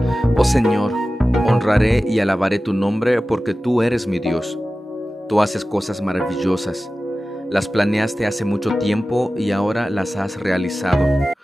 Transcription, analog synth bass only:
0.00 0.12 B1 loud
0.23 0.33 A#1 medium
0.37 0.57 B1 loud
1.20 1.41 B1 medium
1.48 1.58 B2 loud
1.76 1.86 B1 loud
1.90 2.00 G#1 medium
10.92 11.23 C#2 loud

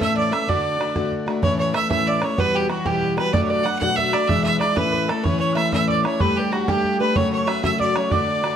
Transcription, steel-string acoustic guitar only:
0.00 0.33 A2 medium
0.00 0.32 E3 medium
0.00 0.34 A3 medium
0.00 0.32 C#4 medium
0.00 0.31 A4 medium
0.32 0.47 A3 medium
0.32 0.48 C#4 medium
0.32 0.48 A4 medium
0.48 0.78 D3 medium
0.48 0.79 A3 medium
0.48 0.79 D4 medium
0.48 0.80 F#4 medium
0.79 0.95 D3 medium
0.79 0.95 A3 medium
0.79 0.95 D4 medium
0.79 0.94 F#4 medium
0.95 1.28 D3 medium
0.95 1.27 A3 medium
0.95 1.26 D4 medium
0.95 1.25 F#4 medium
1.26 1.42 A3 medium
1.26 1.43 D4 medium
1.26 1.43 F#4 medium
1.42 1.74 A2 medium
1.42 1.73 E3 medium
1.42 1.74 A3 medium
1.42 1.75 C#4 medium
1.42 1.75 E4 medium
1.74 1.90 E3 medium
1.74 1.90 A3 medium
1.74 1.90 C#4 medium
1.74 1.89 E4 medium
1.90 2.23 A2 medium
1.90 2.23 E3 medium
1.90 2.22 A3 medium
1.90 2.21 C#4 medium
1.90 2.20 E4 medium
2.21 2.38 A3 soft
2.21 2.38 C#4 medium
2.21 2.38 E4 medium
2.37 2.69 E2 medium
2.37 2.69 B2 medium
2.37 2.67 E3 medium
2.37 2.68 G3 medium
2.37 2.69 B3 medium
2.37 2.69 F#4 medium
2.69 2.85 E3 medium
2.69 2.84 G3 medium
2.69 2.84 B3 medium
2.69 2.86 F#4 medium
2.85 3.18 E2 medium
2.85 3.18 B2 medium
2.85 3.18 E3 medium
2.85 3.17 G3 medium
2.85 3.17 B3 medium
3.17 3.34 E3 medium
3.17 3.34 G3 medium
3.17 3.34 B3 medium
3.17 3.33 F#4 medium
3.33 3.65 B2 medium
3.33 3.64 F#3 medium
3.33 3.64 A3 medium
3.33 3.65 D4 medium
3.33 3.66 F#4 medium
3.65 3.81 F#3 medium
3.65 3.81 A3 medium
3.65 3.81 D4 medium
3.65 3.80 F#4 medium
3.81 4.14 B2 medium
3.81 4.14 F#3 medium
3.81 4.14 A3 medium
3.81 4.13 D4 medium
3.81 4.11 F#4 medium
4.12 4.29 A3 medium
4.12 4.28 D4 medium
4.12 4.29 F#4 medium
4.28 4.60 E2 medium
4.28 4.61 B2 medium
4.28 4.58 E3 medium
4.28 4.59 G#3 medium
4.28 4.60 D4 medium
4.28 4.61 E4 medium
4.59 4.76 E3 medium
4.59 4.77 G#3 medium
4.59 4.77 D4 medium
4.59 4.76 E4 medium
4.77 5.09 A2 medium
4.77 5.09 E3 medium
4.77 5.10 A3 medium
4.77 5.09 C#4 medium
4.77 5.07 E4 medium
5.08 5.23 A3 medium
5.08 5.24 C#4 medium
5.08 5.24 E4 medium
5.24 5.56 A2 medium
5.24 5.55 E3 medium
5.24 5.56 A3 medium
5.24 5.56 C#4 medium
5.24 5.57 E4 loud
5.56 5.72 E3 medium
5.56 5.72 A3 medium
5.56 5.72 C#4 medium
5.56 5.71 E4 medium
5.73 6.05 A2 medium
5.73 6.05 E3 medium
5.73 6.06 A3 medium
5.73 6.04 C#4 medium
5.73 6.03 E4 medium
6.04 6.19 A3 medium
6.04 6.20 C#4 medium
6.04 6.20 E4 medium
6.20 6.51 G3 medium
6.20 6.52 A3 medium
6.20 6.52 D4 medium
6.20 6.52 G4 medium
6.52 6.68 G3 medium
6.52 6.68 A3 medium
6.52 6.67 D4 medium
6.52 6.67 G4 medium
6.68 7.00 G3 medium
6.68 7.01 A3 medium
6.68 7.00 D4 medium
6.68 6.98 G4 medium
7.00 7.15 A3 medium
7.00 7.16 D4 medium
7.00 7.15 G4 medium
7.15 7.47 F#2 medium
7.15 7.47 C#3 medium
7.15 7.47 F#3 medium
7.15 7.48 A3 medium
7.15 7.47 C#4 medium
7.15 7.49 F#4 medium
7.47 7.63 F#3 medium
7.47 7.63 A3 medium
7.47 7.62 C#4 medium
7.47 7.62 F#4 medium
7.63 7.96 F#2 medium
7.63 7.96 C#3 medium
7.63 7.97 F#3 medium
7.63 7.97 A3 medium
7.63 7.95 C#4 medium
7.63 7.95 F#4 medium
7.95 8.11 F#3 medium
7.95 8.11 A3 medium
7.95 8.12 C#4 medium
7.95 8.11 F#4 medium
8.11 8.42 D3 medium
8.11 8.43 A3 medium
8.11 8.43 D4 medium
8.11 8.44 F#4 loud
8.43 8.56 D3 medium
8.43 8.56 A3 medium
8.43 8.56 D4 medium
8.43 8.56 F#4 medium

